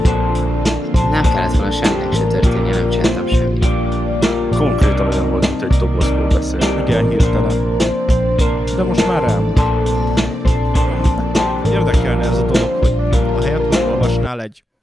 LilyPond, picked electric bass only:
\new Staff \with { instrumentName = "Picked electric bass" } { \clef bass \time 4/4 \key bes \major \tempo 4 = 101 bes,,4~ bes,,16 r16 bes,,2 a,,8 | bes,,4~ bes,,16 r16 bes,,2 bes,,8 | c,4~ c,16 r16 c,2 a,,8 | bes,,4~ bes,,16 r16 bes,,2 a,,8 |
bes,,4~ bes,,16 r16 bes,,2 a,,8 | bes,,4~ bes,,16 r16 bes,,2 bes,,8 | }